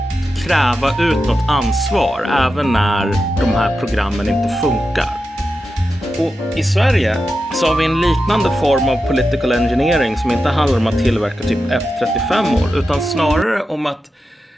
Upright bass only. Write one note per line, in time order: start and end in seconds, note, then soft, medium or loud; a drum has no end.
0.11 0.48 F1 medium
0.49 0.85 G1 medium
0.86 1.23 A1 medium
1.24 1.61 A#1 medium
1.62 1.99 C2 medium
2.00 2.37 D2 medium
2.38 2.74 F2 medium
2.75 3.12 G2 medium
3.13 3.50 F2 loud
3.51 3.87 A#1 medium
3.88 4.25 C2 medium
4.26 4.63 G1 medium
4.63 5.00 A#1 medium
5.01 5.38 D2 medium
5.38 5.61 D#2 medium
5.63 muted upright bass stroke soft
5.76 5.99 F2 medium
6.01 muted upright bass stroke soft
6.14 6.51 G#2 medium
6.53 6.89 G2 medium
6.90 7.27 F2 medium
7.27 7.64 D2 medium
7.65 8.02 C2 medium
8.03 8.40 A#1 medium
8.41 8.78 G1 medium
8.79 9.02 A1 medium
9.02 muted upright bass stroke soft
9.18 9.40 A#1 medium
9.42 muted upright bass stroke soft
9.56 9.92 C2 medium
9.93 10.29 D2 loud
10.30 10.67 F2 medium
10.68 11.04 G2 medium
11.06 11.42 G#2 medium
11.43 11.79 F2 medium
11.81 12.17 D2 medium
12.17 12.54 D#2 medium
12.56 12.92 F2 medium
12.94 13.30 G2 medium
13.30 13.42 D#2 medium